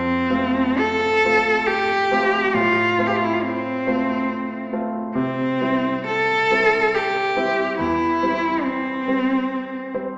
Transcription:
Already playing: grand piano F2, cello C4
0.30 grand piano A3 C4 F4
0.78 cello A4
1.25 grand piano A3 C4 F4
1.67 cello G4
2.11 grand piano A3 C4 F4
2.54 grand piano A2, cello F4
2.98 grand piano A3 C4 F4
3.07 cello G4
3.17 cello F4
3.25 cello E4
3.34 cello F4
3.43 cello C4
3.87 grand piano A3 C4 F4
4.73 grand piano A3 C4 F4
5.15 grand piano C3, cello C4
5.61 grand piano G3 C4 E4
6.07 cello A4
6.51 grand piano G3 C4 E4
6.94 cello G4
7.36 grand piano G3 C4 E4
7.78 grand piano E2, cello E4
8.23 grand piano G3 C4
8.64 cello C4
9.07 grand piano G3 C4
9.94 grand piano G3 C4

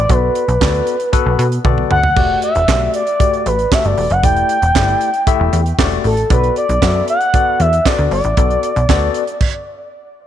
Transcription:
Already playing: analog synth lead D5
0.09 analog synth bass B1, tine electric piano B3 F#4 A4 D5, analog synth lead B4, kick, closed hi-hat
0.35 closed hi-hat
0.48 analog synth bass B1, closed hi-hat
0.61 analog synth bass D2, tine electric piano B3 F#4 A4 D5, kick, snare, clap
0.74 closed hi-hat
0.87 closed hi-hat
1.00 closed hi-hat
1.13 tine electric piano B3 F#4 A4 B4, kick, closed hi-hat
1.26 analog synth bass B1
1.39 analog synth bass B2, closed hi-hat
1.52 closed hi-hat
1.64 analog synth bass B1, tine electric piano B3 F#4 A4 D5, kick, high tom
1.78 mid tom
1.91 analog synth bass D2, analog synth lead F#5, mid tom
2.03 floor tom
2.16 analog synth bass E1, tine electric piano A3 F#4 G4 D5, kick, crash
2.42 analog synth lead E5, closed hi-hat
2.55 analog synth bass E1, closed hi-hat
2.68 analog synth bass B1, tine electric piano A3 F#4 G4 D5, kick, snare, clap
2.94 analog synth lead D5, closed hi-hat
3.07 closed hi-hat
3.19 tine electric piano A3 F#4 G4 D5, kick, closed hi-hat
3.33 closed hi-hat
3.46 analog synth bass A1, analog synth lead B4, closed hi-hat
3.59 closed hi-hat
3.71 tine electric piano A3 F#4 G4 A4, analog synth lead E5, kick, snare, clap
3.85 analog synth bass G1, analog synth lead D5, closed hi-hat
3.98 analog synth bass E1, open hi-hat
4.10 analog synth bass F#1, analog synth lead F#5, closed hi-hat
4.23 analog synth bass E1, tine electric piano A3 E4 G4 D5, analog synth lead G5, kick, closed hi-hat
4.37 closed hi-hat
4.49 closed hi-hat
4.62 analog synth bass E1, closed hi-hat
4.75 analog synth bass G1, tine electric piano A3 E4 G4 D5, kick, snare, clap
4.88 closed hi-hat
5.01 closed hi-hat
5.14 closed hi-hat
5.27 tine electric piano A3 E4 G4 E5, kick, closed hi-hat
5.40 analog synth bass E1
5.53 analog synth bass E2, closed hi-hat
5.66 closed hi-hat
5.79 analog synth bass E1, tine electric piano A3 F#4 G4 D5, kick, snare, clap
5.91 closed hi-hat
6.04 analog synth bass A1, analog synth lead A4, open hi-hat
6.17 closed hi-hat
6.30 analog synth bass B1, tine electric piano B3 F#4 A4 D5, analog synth lead B4, kick, closed hi-hat
6.44 closed hi-hat
6.56 analog synth lead D5, closed hi-hat
6.69 analog synth bass B1, closed hi-hat
6.82 analog synth bass F#2, tine electric piano B3 F#4 A4 E5, kick, snare, clap
7.08 analog synth lead F#5, closed hi-hat
7.21 closed hi-hat
7.34 tine electric piano B3 F#4 A4 D5, kick, closed hi-hat
7.60 analog synth bass E2, analog synth lead E5, closed hi-hat
7.73 closed hi-hat
7.85 tine electric piano B3 F#4 A4 D5, analog synth lead D5, kick, snare, clap
7.98 analog synth bass D2, closed hi-hat
8.11 analog synth bass G1, analog synth lead D5, open hi-hat
8.24 analog synth bass A1, closed hi-hat
8.37 analog synth bass B1, tine electric piano B3 F#4 A4 D5, kick, closed hi-hat
8.50 closed hi-hat
8.63 closed hi-hat
8.76 analog synth bass B1, closed hi-hat
8.89 analog synth bass D2, tine electric piano B3 F#4 A4 D5, kick, snare, clap
9.14 closed hi-hat
9.27 closed hi-hat
9.41 kick, crash

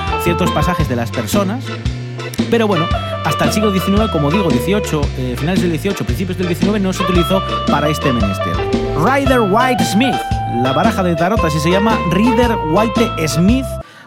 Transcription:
Already playing: fingered electric bass E2
0.07 tonewheel organ E4 A4 A#4 D5, kick, ride
0.12 clean electric guitar A4
0.26 fingered electric bass F2, high tom
0.45 clean electric guitar C5, snare
0.59 tonewheel organ E4 A4 A#4 D5, muted fingered electric bass stroke, kick
0.79 fingered electric bass G2, kick, ride
1.13 tonewheel organ F4 A4 B4 E5, ride
1.32 fingered electric bass A2, snare, ride
1.65 tonewheel organ F4 A4 B4 E5, snare, ride
1.85 fingered electric bass B2, kick, ride
2.18 tonewheel organ F4 A4 B4 E5, ride
2.38 fingered electric bass A2, snare, ride
2.72 tonewheel organ F4 A4 B4 E5, ride
2.77 clean electric guitar D5
2.91 fingered electric bass G2, clean electric guitar E5, kick, ride
3.13 clean electric guitar D5
3.24 tonewheel organ F4 A4 B4 E5, ride
3.30 clean electric guitar D5
3.43 fingered electric bass F2, clean electric guitar E5, snare, ride
3.63 clean electric guitar D5
3.77 tonewheel organ F4 A4 B4 E5, ride
3.81 clean electric guitar D5
3.96 fingered electric bass E2, clean electric guitar E5, kick, ride
4.18 clean electric guitar D5
4.30 tonewheel organ F4 A4 B4 E5, clean electric guitar B4, ride
4.50 fingered electric bass D2, snare, ride
4.83 tonewheel organ F4 A4 B4 E5, ride
5.03 fingered electric bass C2, kick, ride
5.36 tonewheel organ D#4 G4 A4 D5, ride
5.56 fingered electric bass A1, snare, ride
5.89 tonewheel organ D#4 G4 A4 D5, muted fingered electric bass stroke, ride
6.09 fingered electric bass G1, kick, ride
6.42 tonewheel organ D#4 G4 A4 D5, ride
6.61 fingered electric bass A#1, snare, ride
6.94 tonewheel organ D#4 G4 A4 D5, ride
7.00 clean electric guitar D5
7.15 fingered electric bass C2, clean electric guitar E5, kick, ride
7.35 clean electric guitar D5
7.48 tonewheel organ E4 A4 A#4 D5, clean electric guitar D5, snare, ride
7.67 fingered electric bass E2, clean electric guitar E5, snare, ride
7.86 clean electric guitar D5
8.01 tonewheel organ E4 A4 A#4 D5, clean electric guitar D5, snare, ride
8.20 fingered electric bass G2, clean electric guitar E5, kick, ride
8.41 clean electric guitar D5
8.53 tonewheel organ F4 A4 B4 E5, kick, ride
8.59 clean electric guitar G4
8.72 fingered electric bass A2, snare, ride
9.06 tonewheel organ F4 A4 B4 F5, ride
9.26 fingered electric bass C3, clean electric guitar E5, kick, closed hi-hat
9.60 tonewheel organ E4 A4 A#4 D5, clean electric guitar F#5, snare, closed hi-hat
9.78 fingered electric bass A#2, clean electric guitar G5, snare, closed hi-hat
10.04 clean electric guitar F#5
10.12 tonewheel organ E4 A4 A#4 D5, clean electric guitar G5, muted fingered electric bass stroke, closed hi-hat
10.31 fingered electric bass A2, kick, closed hi-hat
10.65 tonewheel organ E4 A4 A#4 C5, clean electric guitar E5, closed hi-hat
10.84 fingered electric bass F2, snare, closed hi-hat
11.17 tonewheel organ E4 A4 A#4 D5, muted fingered electric bass stroke, closed hi-hat
11.36 fingered electric bass E2, clean electric guitar C5, kick, closed hi-hat
11.69 tonewheel organ E4 A4 A#4 D5, clean electric guitar A#4, closed hi-hat
11.89 fingered electric bass D2, clean electric guitar C5, snare, closed hi-hat
12.23 tonewheel organ E4 A4 A#4 D5, clean electric guitar A#4, snare, closed hi-hat
12.42 fingered electric bass A#1, kick, closed hi-hat
12.75 tonewheel organ E4 A4 A#4 E5, clean electric guitar C5, closed hi-hat
12.95 fingered electric bass A1, clean electric guitar E5, snare, closed hi-hat
13.29 tonewheel organ E4 A4 A#4 D5, closed hi-hat
13.48 fingered electric bass C2, kick, closed hi-hat

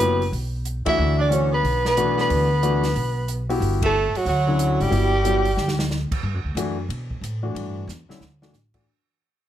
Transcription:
Already playing: tenor saxophone B3, soprano saxophone B4
0.00 upright bass F#1, grand piano F#3 B3 E4 G4, closed hi-hat
0.22 open hi-hat
0.32 upright bass B1, open hi-hat
0.65 closed hi-hat
0.86 grand piano E3 A3 D4 F#4, tenor saxophone E4, soprano saxophone E5, muted upright bass stroke, kick, ride
0.98 upright bass D2
1.18 tenor saxophone D4, soprano saxophone D5
1.30 grand piano E3 A3 D4 F#4, tenor saxophone C#4, soprano saxophone C#5, closed hi-hat
1.52 tenor saxophone B3, soprano saxophone B4
1.63 upright bass B1, open hi-hat
1.85 tenor saxophone B3, soprano saxophone B4, snare
1.97 grand piano E3 A3 D4 F#4, closed hi-hat
2.18 tenor saxophone B3, soprano saxophone B4, snare
2.30 upright bass D2, open hi-hat
2.63 grand piano E3 A3 D4 F#4, closed hi-hat
2.83 snare, open hi-hat
2.96 upright bass B1, open hi-hat
3.28 closed hi-hat
3.49 grand piano B3 E4 F#4 G4, open hi-hat
3.60 upright bass G1, open hi-hat
3.82 tenor saxophone A3, soprano saxophone A4, kick, ride
4.14 tenor saxophone F#3, soprano saxophone F#4, muted upright bass stroke, open hi-hat
4.25 upright bass D2, tenor saxophone F#3, soprano saxophone F#4, open hi-hat
4.47 grand piano D3 F#3 C#4 E4
4.59 closed hi-hat
4.80 upright bass G#1, tenor saxophone G3, soprano saxophone G4, open hi-hat
4.90 upright bass G1, grand piano F#3 B3 E4 G4, open hi-hat
5.25 grand piano F#3 B3 E4 G4, closed hi-hat
5.45 open hi-hat
5.57 upright bass D2, snare
5.68 snare
5.79 snare
5.90 snare
6.11 muted upright bass stroke, kick, crash
6.23 upright bass G2
6.34 upright bass F#2
6.44 upright bass D2
6.55 upright bass F#2, grand piano E3 A3 D4 F#4, hi-hat pedal, ride
6.89 upright bass B2, ride
7.11 kick
7.21 upright bass A2, hi-hat pedal, ride
7.43 grand piano E3 A3 D4 F#4
7.55 upright bass G2, ride
7.88 upright bass E2, snare, hi-hat pedal
8.09 grand piano D3 G3 C#4 E4, muted upright bass stroke, snare
8.20 upright bass D2, snare
8.42 grand piano E3 A3 D4 F#4, snare
8.53 upright bass A1, snare, hi-hat pedal
8.74 grand piano E3 A3 D4 F#4, kick, crash

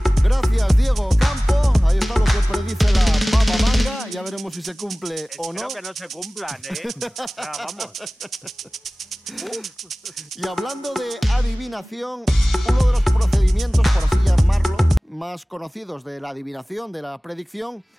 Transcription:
0.05 log drum bass F#1, cross-stick, shaker
0.17 kick, shaker
0.32 shaker
0.43 log drum bass G#1, cross-stick, shaker
0.58 shaker
0.70 log drum bass G#1, kick, shaker
0.85 shaker
0.96 shaker
1.11 log drum bass G#1, shaker
1.22 log drum bass F#1, kick, clap, shaker
1.37 shaker
1.49 log drum bass G#1, cross-stick, shaker
1.63 log drum bass G#1, shaker
1.75 log drum bass F1, kick, shaker
1.89 shaker
2.01 cross-stick, snare, shaker
2.16 log drum bass F1, cross-stick, shaker
2.28 kick, clap, shaker
2.42 shaker
2.54 log drum bass F2, cross-stick, shaker
2.69 shaker
2.80 kick, snare, shaker
2.88 snare
2.95 log drum bass F1, snare, shaker
3.01 snare
3.07 log drum bass F1, snare, shaker
3.14 snare
3.21 snare, shaker
3.27 snare
3.33 log drum bass G#1, kick, snare, shaker
3.40 snare
3.47 snare, shaker
3.53 snare
3.59 log drum bass F1, snare, shaker
3.67 snare
3.74 log drum bass F1, snare, shaker
3.80 snare
3.86 shaker
4.00 shaker
4.12 shaker
4.26 shaker
4.38 shaker
4.53 shaker
4.65 shaker
4.79 shaker
4.91 shaker
5.06 shaker
5.17 shaker
5.32 shaker
5.43 shaker
5.58 shaker
5.70 shaker
5.85 shaker
5.96 shaker
6.10 shaker
6.22 shaker
6.37 shaker
6.49 shaker
6.64 shaker
6.75 shaker
6.90 shaker
7.01 shaker
7.16 shaker
7.28 shaker
7.43 shaker
7.54 shaker
7.68 shaker
7.80 shaker
7.95 shaker
8.07 shaker
8.21 shaker
8.33 shaker
8.47 shaker
8.59 shaker
8.74 shaker
8.86 shaker
9.00 shaker
9.12 shaker
9.27 shaker
9.38 shaker
9.53 shaker
9.64 shaker
9.79 shaker
9.91 shaker
10.06 shaker
10.17 shaker
10.31 shaker
10.43 cross-stick, shaker
10.58 cross-stick, shaker
10.70 shaker
10.85 shaker
10.96 cross-stick, shaker
11.11 shaker
11.22 kick, snare
12.28 log drum bass A#1, kick, crash, shaker
12.42 shaker
12.54 cross-stick, shaker
12.69 log drum bass G#1, cross-stick, shaker
12.80 kick, shaker
12.95 shaker
13.07 log drum bass A#1, cross-stick, shaker
13.21 shaker
13.33 log drum bass A#1, kick, shaker
13.48 shaker
13.59 shaker
13.74 log drum bass A#1, shaker
13.86 log drum bass G#1, kick, clap, shaker
14.00 shaker
14.12 log drum bass A#1, cross-stick, shaker
14.26 log drum bass A#1, shaker
14.38 log drum bass D#2, kick, shaker
14.53 shaker
14.65 cross-stick, shaker
14.79 log drum bass D#2, cross-stick, shaker
14.91 kick, shaker

